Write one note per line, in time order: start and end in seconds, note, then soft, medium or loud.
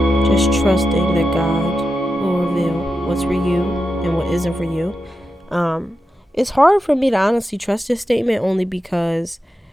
0.00 1.90 C#2 medium
0.00 7.11 C#3 medium
0.00 1.95 G#3 medium
0.00 7.02 C#4 medium
0.00 1.95 E4 medium
0.00 1.95 B4 medium
0.00 7.01 C#5 medium
0.00 7.01 C#6 medium
1.95 6.97 C#2 medium
1.95 7.02 F#3 medium
2.13 7.02 F4 medium
2.98 7.02 A#4 medium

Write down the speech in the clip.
just trusting that God will reveal what's for you and what isn't for you. Um, it's hard for me to honestly trust this statement only because